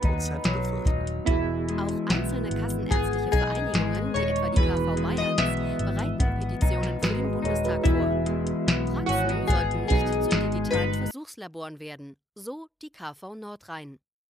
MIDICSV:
0, 0, Header, 1, 6, 480
1, 0, Start_track
1, 0, Key_signature, 4, "major"
1, 0, Tempo, 823045
1, 742, Time_signature, 4, 2, 24, 8
1, 6479, End_track
2, 0, Start_track
2, 0, Title_t, "Synth keys"
2, 0, Program_c, 0, 88
2, 0, Note_on_c, 0, 71, 87
2, 478, Note_off_c, 0, 71, 0
2, 736, Note_on_c, 0, 64, 82
2, 1695, Note_on_c, 0, 68, 81
2, 1727, Note_off_c, 0, 64, 0
2, 1929, Note_off_c, 0, 68, 0
2, 1936, Note_on_c, 0, 68, 87
2, 2415, Note_on_c, 0, 73, 85
2, 2433, Note_off_c, 0, 68, 0
2, 2663, Note_on_c, 0, 71, 89
2, 2666, Note_off_c, 0, 73, 0
2, 3021, Note_on_c, 0, 75, 90
2, 3033, Note_off_c, 0, 71, 0
2, 3142, Note_on_c, 0, 76, 74
2, 3145, Note_off_c, 0, 75, 0
2, 3598, Note_off_c, 0, 76, 0
2, 4569, Note_on_c, 0, 64, 78
2, 5285, Note_on_c, 0, 66, 88
2, 5316, Note_off_c, 0, 64, 0
2, 5525, Note_on_c, 0, 68, 81
2, 5540, Note_off_c, 0, 66, 0
2, 5756, Note_off_c, 0, 68, 0
2, 5763, Note_on_c, 0, 68, 83
2, 6244, Note_on_c, 0, 71, 92
2, 6265, Note_off_c, 0, 68, 0
2, 6479, Note_off_c, 0, 71, 0
2, 6479, End_track
3, 0, Start_track
3, 0, Title_t, "Reed electric piano"
3, 0, Program_c, 1, 4
3, 0, Control_c, 1, 64, 127
3, 0, Note_on_c, 1, 59, 50
3, 0, Note_on_c, 1, 63, 46
3, 0, Note_on_c, 1, 66, 48
3, 0, Note_on_c, 1, 68, 57
3, 711, Note_off_c, 1, 59, 0
3, 716, Note_off_c, 1, 63, 0
3, 720, Note_off_c, 1, 66, 0
3, 726, Note_off_c, 1, 68, 0
3, 728, Note_on_c, 1, 59, 53
3, 741, Note_on_c, 1, 75, 49
3, 750, Control_c, 1, 64, 0
3, 750, Note_on_c, 1, 66, 52
3, 759, Note_on_c, 1, 68, 66
3, 839, Control_c, 1, 64, 127
3, 2632, Note_off_c, 1, 59, 0
3, 2638, Note_off_c, 1, 75, 0
3, 2642, Note_off_c, 1, 66, 0
3, 2647, Note_off_c, 1, 68, 0
3, 2647, Note_on_c, 1, 59, 57
3, 2659, Note_on_c, 1, 51, 47
3, 2666, Note_on_c, 1, 66, 50
3, 2670, Control_c, 1, 64, 0
3, 2678, Note_on_c, 1, 68, 58
3, 2760, Control_c, 1, 64, 127
3, 4070, Note_off_c, 1, 59, 0
3, 4076, Note_off_c, 1, 51, 0
3, 4080, Note_off_c, 1, 66, 0
3, 4086, Note_off_c, 1, 68, 0
3, 4100, Note_on_c, 1, 71, 63
3, 4105, Note_on_c, 1, 66, 50
3, 4214, Note_off_c, 1, 71, 0
3, 4217, Note_off_c, 1, 66, 0
3, 4225, Note_on_c, 1, 75, 65
3, 4227, Note_on_c, 1, 68, 52
3, 4337, Note_off_c, 1, 75, 0
3, 4338, Note_off_c, 1, 68, 0
3, 4344, Note_on_c, 1, 73, 56
3, 4349, Note_on_c, 1, 68, 53
3, 4456, Note_off_c, 1, 73, 0
3, 4459, Note_off_c, 1, 68, 0
3, 4463, Note_on_c, 1, 71, 60
3, 4468, Note_on_c, 1, 66, 47
3, 4572, Note_on_c, 1, 59, 58
3, 4581, Note_on_c, 1, 75, 51
3, 4583, Note_off_c, 1, 66, 0
3, 4587, Control_c, 1, 64, 0
3, 4590, Note_on_c, 1, 66, 49
3, 4601, Note_on_c, 1, 68, 53
3, 4679, Control_c, 1, 64, 127
3, 4690, Note_off_c, 1, 71, 0
3, 5752, Note_off_c, 1, 59, 0
3, 5757, Note_off_c, 1, 75, 0
3, 5761, Note_off_c, 1, 66, 0
3, 5766, Note_off_c, 1, 68, 0
3, 5775, Note_on_c, 1, 59, 45
3, 5780, Note_on_c, 1, 63, 41
3, 5784, Note_on_c, 1, 66, 37
3, 5788, Note_on_c, 1, 68, 48
3, 6475, Note_off_c, 1, 59, 0
3, 6479, Note_off_c, 1, 63, 0
3, 6479, Note_off_c, 1, 66, 0
3, 6479, Note_off_c, 1, 68, 0
3, 6479, End_track
4, 0, Start_track
4, 0, Title_t, "Clean electric guitar"
4, 0, Program_c, 2, 27
4, 0, Note_on_c, 2, 44, 78
4, 0, Note_on_c, 2, 54, 55
4, 0, Note_on_c, 2, 59, 49
4, 29, Note_on_c, 2, 63, 62
4, 254, Note_off_c, 2, 54, 0
4, 261, Note_on_c, 2, 54, 57
4, 504, Note_off_c, 2, 63, 0
4, 507, Note_on_c, 2, 63, 55
4, 741, Note_on_c, 2, 52, 67
4, 744, Note_off_c, 2, 44, 0
4, 789, Note_off_c, 2, 54, 0
4, 987, Note_on_c, 2, 56, 53
4, 1217, Note_off_c, 2, 59, 0
4, 1220, Note_on_c, 2, 59, 58
4, 1696, Note_off_c, 2, 59, 0
4, 1699, Note_on_c, 2, 59, 53
4, 1934, Note_off_c, 2, 63, 0
4, 1937, Note_on_c, 2, 63, 60
4, 2177, Note_off_c, 2, 56, 0
4, 2180, Note_on_c, 2, 56, 59
4, 2425, Note_off_c, 2, 63, 0
4, 2427, Note_on_c, 2, 63, 53
4, 2666, Note_off_c, 2, 52, 0
4, 2669, Note_on_c, 2, 52, 72
4, 2895, Note_off_c, 2, 56, 0
4, 2898, Note_on_c, 2, 56, 54
4, 3137, Note_off_c, 2, 59, 0
4, 3139, Note_on_c, 2, 59, 61
4, 3612, Note_off_c, 2, 59, 0
4, 3615, Note_on_c, 2, 59, 54
4, 3859, Note_off_c, 2, 63, 0
4, 3861, Note_on_c, 2, 63, 62
4, 4094, Note_off_c, 2, 56, 0
4, 4096, Note_on_c, 2, 56, 53
4, 4328, Note_off_c, 2, 63, 0
4, 4331, Note_on_c, 2, 63, 61
4, 4576, Note_off_c, 2, 52, 0
4, 4578, Note_on_c, 2, 52, 74
4, 4817, Note_off_c, 2, 56, 0
4, 4819, Note_on_c, 2, 56, 55
4, 5057, Note_off_c, 2, 59, 0
4, 5059, Note_on_c, 2, 59, 55
4, 5299, Note_off_c, 2, 63, 0
4, 5301, Note_on_c, 2, 61, 67
4, 5421, Note_off_c, 2, 61, 0
4, 5421, Note_on_c, 2, 63, 49
4, 5536, Note_off_c, 2, 59, 0
4, 5538, Note_on_c, 2, 59, 59
4, 5778, Note_off_c, 2, 63, 0
4, 5785, Note_on_c, 2, 63, 54
4, 6017, Note_off_c, 2, 56, 0
4, 6019, Note_on_c, 2, 56, 61
4, 6251, Note_off_c, 2, 63, 0
4, 6253, Note_on_c, 2, 63, 52
4, 6479, Note_off_c, 2, 52, 0
4, 6479, Note_off_c, 2, 56, 0
4, 6479, Note_off_c, 2, 59, 0
4, 6479, Note_off_c, 2, 63, 0
4, 6479, End_track
5, 0, Start_track
5, 0, Title_t, "Picked electric bass"
5, 0, Program_c, 3, 34
5, 22, Note_on_c, 3, 39, 90
5, 214, Note_off_c, 3, 39, 0
5, 263, Note_on_c, 3, 35, 80
5, 455, Note_off_c, 3, 35, 0
5, 501, Note_on_c, 3, 27, 79
5, 693, Note_off_c, 3, 27, 0
5, 745, Note_on_c, 3, 28, 90
5, 1128, Note_off_c, 3, 28, 0
5, 1225, Note_on_c, 3, 35, 80
5, 1416, Note_off_c, 3, 35, 0
5, 1462, Note_on_c, 3, 32, 72
5, 1654, Note_off_c, 3, 32, 0
5, 1699, Note_on_c, 3, 32, 92
5, 1892, Note_off_c, 3, 32, 0
5, 1944, Note_on_c, 3, 35, 89
5, 2135, Note_off_c, 3, 35, 0
5, 2179, Note_on_c, 3, 32, 78
5, 2372, Note_off_c, 3, 32, 0
5, 2421, Note_on_c, 3, 27, 72
5, 2613, Note_off_c, 3, 27, 0
5, 2664, Note_on_c, 3, 28, 90
5, 3047, Note_off_c, 3, 28, 0
5, 3142, Note_on_c, 3, 35, 75
5, 3334, Note_off_c, 3, 35, 0
5, 3380, Note_on_c, 3, 32, 82
5, 3573, Note_off_c, 3, 32, 0
5, 3617, Note_on_c, 3, 32, 88
5, 3810, Note_off_c, 3, 32, 0
5, 3864, Note_on_c, 3, 35, 89
5, 4055, Note_off_c, 3, 35, 0
5, 4099, Note_on_c, 3, 32, 83
5, 4292, Note_off_c, 3, 32, 0
5, 4339, Note_on_c, 3, 27, 69
5, 4532, Note_off_c, 3, 27, 0
5, 4581, Note_on_c, 3, 28, 97
5, 4964, Note_off_c, 3, 28, 0
5, 5061, Note_on_c, 3, 35, 89
5, 5252, Note_off_c, 3, 35, 0
5, 5300, Note_on_c, 3, 32, 74
5, 5492, Note_off_c, 3, 32, 0
5, 5537, Note_on_c, 3, 32, 91
5, 5730, Note_off_c, 3, 32, 0
5, 5779, Note_on_c, 3, 35, 98
5, 5971, Note_off_c, 3, 35, 0
5, 6023, Note_on_c, 3, 32, 90
5, 6213, Note_off_c, 3, 32, 0
5, 6263, Note_on_c, 3, 31, 85
5, 6453, Note_off_c, 3, 31, 0
5, 6479, End_track
6, 0, Start_track
6, 0, Title_t, "Drums"
6, 16, Note_on_c, 9, 42, 62
6, 22, Note_on_c, 9, 36, 78
6, 74, Note_off_c, 9, 42, 0
6, 80, Note_off_c, 9, 36, 0
6, 149, Note_on_c, 9, 42, 46
6, 207, Note_off_c, 9, 42, 0
6, 257, Note_on_c, 9, 42, 75
6, 264, Note_on_c, 9, 38, 94
6, 315, Note_off_c, 9, 42, 0
6, 322, Note_off_c, 9, 38, 0
6, 378, Note_on_c, 9, 42, 34
6, 436, Note_off_c, 9, 42, 0
6, 500, Note_on_c, 9, 36, 71
6, 506, Note_on_c, 9, 42, 65
6, 558, Note_off_c, 9, 36, 0
6, 565, Note_off_c, 9, 42, 0
6, 625, Note_on_c, 9, 42, 49
6, 684, Note_off_c, 9, 42, 0
6, 741, Note_on_c, 9, 42, 88
6, 743, Note_on_c, 9, 36, 92
6, 800, Note_off_c, 9, 42, 0
6, 802, Note_off_c, 9, 36, 0
6, 983, Note_on_c, 9, 42, 58
6, 1041, Note_off_c, 9, 42, 0
6, 1100, Note_on_c, 9, 42, 48
6, 1158, Note_off_c, 9, 42, 0
6, 1224, Note_on_c, 9, 42, 86
6, 1226, Note_on_c, 9, 38, 101
6, 1283, Note_off_c, 9, 42, 0
6, 1284, Note_off_c, 9, 38, 0
6, 1337, Note_on_c, 9, 42, 31
6, 1396, Note_off_c, 9, 42, 0
6, 1465, Note_on_c, 9, 42, 68
6, 1523, Note_off_c, 9, 42, 0
6, 1576, Note_on_c, 9, 42, 49
6, 1634, Note_off_c, 9, 42, 0
6, 1698, Note_on_c, 9, 36, 69
6, 1702, Note_on_c, 9, 42, 87
6, 1757, Note_off_c, 9, 36, 0
6, 1760, Note_off_c, 9, 42, 0
6, 1826, Note_on_c, 9, 42, 34
6, 1885, Note_off_c, 9, 42, 0
6, 1942, Note_on_c, 9, 42, 58
6, 1944, Note_on_c, 9, 36, 76
6, 2000, Note_off_c, 9, 42, 0
6, 2002, Note_off_c, 9, 36, 0
6, 2071, Note_on_c, 9, 42, 43
6, 2129, Note_off_c, 9, 42, 0
6, 2180, Note_on_c, 9, 42, 78
6, 2187, Note_on_c, 9, 38, 101
6, 2238, Note_off_c, 9, 42, 0
6, 2245, Note_off_c, 9, 38, 0
6, 2302, Note_on_c, 9, 42, 33
6, 2360, Note_off_c, 9, 42, 0
6, 2426, Note_on_c, 9, 42, 59
6, 2484, Note_off_c, 9, 42, 0
6, 2542, Note_on_c, 9, 42, 49
6, 2600, Note_off_c, 9, 42, 0
6, 2660, Note_on_c, 9, 42, 76
6, 2663, Note_on_c, 9, 36, 105
6, 2718, Note_off_c, 9, 42, 0
6, 2721, Note_off_c, 9, 36, 0
6, 2780, Note_on_c, 9, 42, 33
6, 2839, Note_off_c, 9, 42, 0
6, 2899, Note_on_c, 9, 42, 61
6, 2958, Note_off_c, 9, 42, 0
6, 3016, Note_on_c, 9, 42, 47
6, 3074, Note_off_c, 9, 42, 0
6, 3137, Note_on_c, 9, 42, 97
6, 3138, Note_on_c, 9, 38, 105
6, 3195, Note_off_c, 9, 42, 0
6, 3197, Note_off_c, 9, 38, 0
6, 3248, Note_on_c, 9, 42, 26
6, 3306, Note_off_c, 9, 42, 0
6, 3379, Note_on_c, 9, 42, 68
6, 3437, Note_off_c, 9, 42, 0
6, 3492, Note_on_c, 9, 42, 49
6, 3551, Note_off_c, 9, 42, 0
6, 3616, Note_on_c, 9, 36, 78
6, 3616, Note_on_c, 9, 42, 91
6, 3674, Note_off_c, 9, 36, 0
6, 3675, Note_off_c, 9, 42, 0
6, 3741, Note_on_c, 9, 42, 35
6, 3800, Note_off_c, 9, 42, 0
6, 3855, Note_on_c, 9, 42, 64
6, 3861, Note_on_c, 9, 36, 85
6, 3913, Note_off_c, 9, 42, 0
6, 3920, Note_off_c, 9, 36, 0
6, 3983, Note_on_c, 9, 38, 31
6, 3986, Note_on_c, 9, 42, 45
6, 4041, Note_off_c, 9, 38, 0
6, 4044, Note_off_c, 9, 42, 0
6, 4098, Note_on_c, 9, 42, 79
6, 4105, Note_on_c, 9, 38, 94
6, 4156, Note_off_c, 9, 42, 0
6, 4163, Note_off_c, 9, 38, 0
6, 4346, Note_on_c, 9, 42, 62
6, 4404, Note_off_c, 9, 42, 0
6, 4461, Note_on_c, 9, 42, 44
6, 4520, Note_off_c, 9, 42, 0
6, 4581, Note_on_c, 9, 36, 104
6, 4581, Note_on_c, 9, 42, 80
6, 4639, Note_off_c, 9, 36, 0
6, 4639, Note_off_c, 9, 42, 0
6, 4819, Note_on_c, 9, 42, 61
6, 4877, Note_off_c, 9, 42, 0
6, 4937, Note_on_c, 9, 42, 51
6, 4996, Note_off_c, 9, 42, 0
6, 5062, Note_on_c, 9, 42, 91
6, 5063, Note_on_c, 9, 38, 111
6, 5120, Note_off_c, 9, 42, 0
6, 5122, Note_off_c, 9, 38, 0
6, 5173, Note_on_c, 9, 42, 31
6, 5232, Note_off_c, 9, 42, 0
6, 5301, Note_on_c, 9, 42, 75
6, 5360, Note_off_c, 9, 42, 0
6, 5418, Note_on_c, 9, 42, 45
6, 5476, Note_off_c, 9, 42, 0
6, 5537, Note_on_c, 9, 36, 82
6, 5542, Note_on_c, 9, 42, 84
6, 5595, Note_off_c, 9, 36, 0
6, 5600, Note_off_c, 9, 42, 0
6, 5664, Note_on_c, 9, 42, 36
6, 5722, Note_off_c, 9, 42, 0
6, 5775, Note_on_c, 9, 42, 60
6, 5779, Note_on_c, 9, 36, 77
6, 5833, Note_off_c, 9, 42, 0
6, 5838, Note_off_c, 9, 36, 0
6, 5905, Note_on_c, 9, 42, 46
6, 5963, Note_off_c, 9, 42, 0
6, 6012, Note_on_c, 9, 42, 86
6, 6019, Note_on_c, 9, 38, 95
6, 6070, Note_off_c, 9, 42, 0
6, 6077, Note_off_c, 9, 38, 0
6, 6136, Note_on_c, 9, 42, 32
6, 6194, Note_off_c, 9, 42, 0
6, 6260, Note_on_c, 9, 42, 63
6, 6319, Note_off_c, 9, 42, 0
6, 6377, Note_on_c, 9, 42, 51
6, 6436, Note_off_c, 9, 42, 0
6, 6479, End_track
0, 0, End_of_file